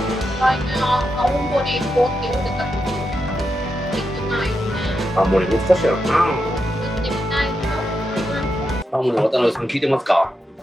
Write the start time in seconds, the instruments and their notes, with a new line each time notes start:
Already playing: fingered electric bass A1, overdriven electric guitar A2 E3 G3 C#4 G4, distorted electric guitar E3 A3, clean electric guitar E3 A3 C#4 G4, ambient pad G4 C#5 E5 A5, lead electric guitar A4
0.08 snare
0.19 fingered electric bass G1, distorted electric guitar G2, overdriven electric guitar G3, clean electric guitar B3, lead electric guitar B4, ambient pad D5 B5, kick, crash
0.47 fingered electric bass D2, distorted electric guitar D3, clean electric guitar D4, overdriven electric guitar D4
0.61 kick
0.73 fingered electric bass G1, distorted electric guitar D3, clean electric guitar B3, overdriven electric guitar B4, lead electric guitar D5, snare, open hi-hat
1.00 fingered electric bass G1, clean electric guitar B3, distorted electric guitar B3, overdriven electric guitar D4, kick
1.25 fingered electric bass E2, distorted electric guitar D4, clean electric guitar D4, overdriven electric guitar B4, lead electric guitar F#5, kick, open hi-hat
1.52 fingered electric bass G1, distorted electric guitar F#3, overdriven electric guitar F#4, lead electric guitar G5
1.79 fingered electric bass D2, distorted electric guitar D3, clean electric guitar D4, overdriven electric guitar D4, lead electric guitar G5, snare, open hi-hat
2.06 fingered electric bass G1, distorted electric guitar F#3, clean electric guitar B3, overdriven electric guitar B4
2.31 fingered electric bass G1, distorted electric guitar G2, clean electric guitar B3, lead electric guitar F#5, kick, open hi-hat
2.59 distorted electric guitar D3, overdriven electric guitar D4, clean electric guitar D4
2.73 kick
2.85 fingered electric bass G1, distorted electric guitar D3, clean electric guitar B3, overdriven electric guitar B4, lead electric guitar F#5, snare, open hi-hat
3.12 fingered electric bass G1, distorted electric guitar B3, clean electric guitar B3, overdriven electric guitar D4, lead electric guitar E5, kick
3.38 fingered electric bass G1, clean electric guitar D4, distorted electric guitar D4, overdriven electric guitar B4, lead electric guitar D5, kick, open hi-hat
3.65 distorted electric guitar F#3, overdriven electric guitar F#4, lead electric guitar D5
3.91 fingered electric bass G1, distorted electric guitar D3, clean electric guitar D4, overdriven electric guitar D4, lead electric guitar G4, snare, open hi-hat
4.18 fingered electric bass G1, distorted electric guitar F#3, clean electric guitar B3, overdriven electric guitar B4
4.44 fingered electric bass A1, overdriven electric guitar A2, distorted electric guitar A2, clean electric guitar E3, lead electric guitar A4, ambient pad A4 C#5 E5 C#6, kick, open hi-hat
4.71 fingered electric bass E1, distorted electric guitar E3, clean electric guitar A3, overdriven electric guitar C#4, lead electric guitar B4
4.85 kick
4.98 fingered electric bass A1, clean electric guitar E3, distorted electric guitar E3, overdriven electric guitar A4, lead electric guitar C#5, snare, open hi-hat
5.25 fingered electric bass A1, clean electric guitar E3, overdriven electric guitar C#4, distorted electric guitar C#4, kick
5.50 fingered electric bass G2, clean electric guitar A3, distorted electric guitar E4, overdriven electric guitar A4, lead electric guitar C#5, kick, open hi-hat
5.77 fingered electric bass A1, distorted electric guitar A3, clean electric guitar C#4, overdriven electric guitar E4, lead electric guitar E5, snare
6.04 fingered electric bass E1, distorted electric guitar E3, clean electric guitar A3, overdriven electric guitar C#4, lead electric guitar A4, snare, open hi-hat
6.30 fingered electric bass A1, clean electric guitar E3, distorted electric guitar A3, overdriven electric guitar A4
6.56 fingered electric bass A1, overdriven electric guitar A2, distorted electric guitar A2, clean electric guitar E3, lead electric guitar B4, ambient pad B5, kick, open hi-hat
6.83 distorted electric guitar E3, clean electric guitar A3, overdriven electric guitar C#4, lead electric guitar B4
6.97 kick
7.09 fingered electric bass A1, clean electric guitar E3, distorted electric guitar E3, lead electric guitar A4, overdriven electric guitar A4, snare, open hi-hat
7.37 fingered electric bass A1, clean electric guitar E3, overdriven electric guitar C#4, distorted electric guitar C#4, kick
7.61 fingered electric bass A1, clean electric guitar A3, distorted electric guitar E4, lead electric guitar A4, overdriven electric guitar A4, kick, open hi-hat
7.89 distorted electric guitar A3, clean electric guitar C#4, overdriven electric guitar E4
8.14 fingered electric bass A1, distorted electric guitar E3, clean electric guitar A3, overdriven electric guitar C#4, lead electric guitar A4, snare, open hi-hat
8.42 fingered electric bass C#2, clean electric guitar E3, distorted electric guitar A3, overdriven electric guitar A4, kick
8.67 fingered electric bass D2, distorted electric guitar D3, overdriven electric guitar D3, clean electric guitar F#3, lead electric guitar B4, ambient pad C#5 A5 C#6, kick, open hi-hat